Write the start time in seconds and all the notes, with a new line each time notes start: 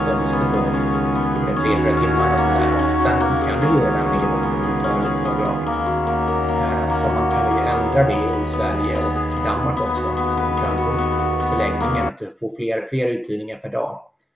Already playing: C#2 D#3 A#3 B3 C#4 F4 F#4 G#4
0.13 G#4
0.33 B3
0.54 G#4
0.74 C#4
0.94 G#4
1.15 B3
1.35 G#4
1.56 D#2 C#4 F#4
1.77 F#4
1.97 C#4
2.17 F#4
2.38 A#3
2.58 F#4
2.79 C#4
3.00 F#4
3.20 A#3
3.41 G#4
3.61 C#2 D#3 B3 C#4 F4
3.82 G#4
4.01 C#4
4.22 G#4
4.43 B3
4.64 G#4
4.84 C#4
5.04 G#4
5.25 B3
5.45 G#4
5.66 D#2 A#3
5.86 F#4
6.07 A#3
6.28 A#4
6.49 A#3
6.69 F#4
6.90 A#3
7.10 F#4
7.31 A#3
7.51 G#4
7.72 D#2 B3
7.92 G#4
8.12 B3
8.33 B4
8.53 B3
8.74 G#4
8.95 B3
9.16 G#4
9.37 B3
9.56 G#4
9.77 D#2 B3
9.97 F#4
10.17 B3
10.38 B4
10.57 B3
10.78 F#4
10.99 B3
11.19 F#4
11.40 B3
11.60 G#4
11.80 D#2 A#3
12.01 F#4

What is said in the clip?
fönster på om det är 3-4 timmar och sånt där. Och sen kan du hyra den mer om du får betala en lite högre avgift. Eh, så man kan ju ändra det i Sverige och Danmark också så att du kan få upp beläggningen, att du får fler, fler uthyrningar per dag